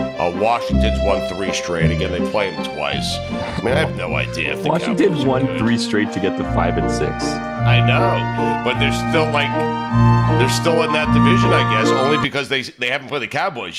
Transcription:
Already playing: violin section E5
0.16 violin section D5
0.34 viola section G3 C4, violin section G4 C5
0.71 double bass section C2, cello section C2, violin section E5
1.08 viola section G3 C4, violin section G4 C5
1.47 viola section G3 C4, violin section G4 C5
1.82 double bass section D#2, cello section D#2, violin section D5
2.00 violin section C5
2.19 viola section G3 C4, violin section G4 C5
2.39 violin section A5
2.58 viola section G3 C4, violin section G4 C5 G5
2.93 double bass section F1, cello section F2, violin section F5
3.12 violin section D5
3.30 viola section F3 A#3, violin section D4 F4
3.69 double bass section F1, cello section F2, viola section F3 A3, violin section D#4 F4 C5
4.07 double bass section A#1, cello section A#2, violin section C5
4.46 viola section G3, violin section D4 F4 A#4
4.66 viola section F3
4.87 violin section D4 F4
5.06 viola section D4
5.25 double bass section A#1, cello section A#2, viola section C4
5.64 viola section A#3, violin section D4 F4
6.04 violin section D4 F4 D#5, flute G5
6.24 viola section C4
6.42 double bass section A#1, cello section A#2, clarinet A#3, oboe D4, violin section D5, flute F5
6.81 french horn section D3 A#3, viola section D4 F4, violin section A#4
7.02 violin section D#5, flute G5
7.20 french horn section D3 A#3, viola section D4 F4, violin section A#4
7.59 double bass section A#1, cello section A#2, violin section D5, flute F5
7.97 french horn section D3 A#3, viola section D4 F4, violin section A#4 F5, flute A#5
8.37 french horn section D3 A#3, viola section D4 F4, violin section A#4 F5, flute A5
8.75 double bass section A#1, cello section A#2, clarinet A#3, oboe D#4, violin section D#5, flute G5
9.13 french horn section D#3 A#3, viola section D#4, violin section A#4
9.34 violin section F5, flute A5
9.53 french horn section D#3 A#3, viola section D#4, violin section A#4 G5, flute A#5
9.91 double bass section A#1, cello section A#2, violin section A5, flute C6
10.28 french horn section D#3 A#3, viola section D#4, violin section A#4 G5, flute A#5
10.68 french horn section D#3 A#3, viola section D#4, violin section A#4
10.88 violin section A5, flute C6
11.05 double bass section A#1, cello section A#2, clarinet A#3, oboe F4, violin section A#5, flute D6
11.43 french horn section F3 A#3, viola section D4 F4, violin section A#4
11.82 french horn section F3 A#3, viola section D4 F4, violin section A#4 C6, flute D#6
12.21 double bass section A#1, cello section A#2, flute D6

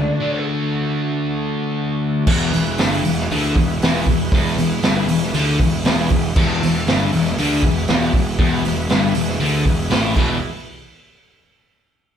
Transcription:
Already playing: distorted electric guitar D3 A3 D4, lead electric guitar D4, tonewheel organ D4 F#4 A4
0.20 distorted electric guitar D3 A3 D4
2.27 picked electric bass E1, distorted electric guitar E2, tonewheel organ E4 G#4 B4, kick, crash
2.53 picked electric bass E1, distorted electric guitar E2, snare, open hi-hat
2.78 picked electric bass G1, distorted electric guitar G2, snare, open hi-hat
3.04 picked electric bass E1, distorted electric guitar E2, open hi-hat
3.18 snare
3.31 picked electric bass D2, distorted electric guitar D3, open hi-hat
3.55 picked electric bass E1, distorted electric guitar E2, kick, open hi-hat
3.82 picked electric bass E1, distorted electric guitar E2, snare, open hi-hat
4.07 picked electric bass E1, distorted electric guitar E2, kick, open hi-hat
4.32 picked electric bass E1, distorted electric guitar E2, kick, open hi-hat
4.57 picked electric bass E1, distorted electric guitar E2, open hi-hat
4.82 picked electric bass G1, distorted electric guitar G2, snare, open hi-hat
5.06 picked electric bass E1, distorted electric guitar E2, open hi-hat
5.23 snare
5.34 picked electric bass D2, distorted electric guitar D3, open hi-hat
5.59 picked electric bass E1, distorted electric guitar E2, kick, open hi-hat
5.84 picked electric bass E1, distorted electric guitar E2, snare, open hi-hat
6.10 picked electric bass E1, distorted electric guitar E2, kick, open hi-hat
6.36 picked electric bass E1, distorted electric guitar E2, tonewheel organ G#4 B4 E5, kick, crash
6.61 picked electric bass E1, distorted electric guitar E2, snare, open hi-hat
6.87 picked electric bass G1, distorted electric guitar G2, snare, open hi-hat
7.13 picked electric bass E1, distorted electric guitar E2, open hi-hat
7.26 snare
7.38 picked electric bass D2, distorted electric guitar D3, open hi-hat
7.63 picked electric bass E1, distorted electric guitar E2, kick, open hi-hat
7.88 picked electric bass E1, distorted electric guitar E2, snare, open hi-hat
8.13 picked electric bass E1, distorted electric guitar E2, kick, open hi-hat
8.38 picked electric bass E1, distorted electric guitar E2, kick, open hi-hat
8.65 picked electric bass E1, distorted electric guitar E2, snare, open hi-hat
8.89 picked electric bass G1, distorted electric guitar G2, snare, open hi-hat
9.14 picked electric bass E1, distorted electric guitar E2, open hi-hat
9.29 snare
9.40 picked electric bass D2, distorted electric guitar D3, open hi-hat
9.64 picked electric bass E1, distorted electric guitar E2, kick, open hi-hat
9.90 picked electric bass A1, distorted electric guitar A2, snare, open hi-hat
10.16 picked electric bass E1, distorted electric guitar E2 B2 E3, tonewheel organ E4 G#4 B4, kick, crash

